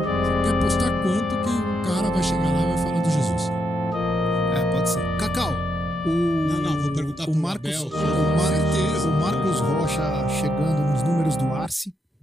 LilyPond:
<<
  \new Staff \with { instrumentName = "Pipe organ" } { \time 4/4 \key ees \major \tempo 4 = 62 d''4. c''8 a'2 | ees''4 d''2 r4 | ees''4.~ ees''16 bes'16 g'2 | }
  \new Staff \with { instrumentName = "Pipe organ" } { \clef bass \time 4/4 \key ees \major << { <aes c'>2 <f c'>2 | r1 | <g bes>2 <g c'>2 | } \\ { <f,, f,>4 aes,4 <f,, f,>4 a,4 | <bes,, bes, f bes>4 <f,, f,>4 bes,,4 r4 | <ees, ees>4 d4 <c, c>4 ees4 | } >> }
>>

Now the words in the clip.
Você quer apostar quanto que um cara vai chegar lá e vai falar do Jesus? É, pode ser. Cacau, o. Não, não, vou perguntar o Marcos, Abel o, Mar- Certeza. o Marcos. Rocha chegando nos números do Arce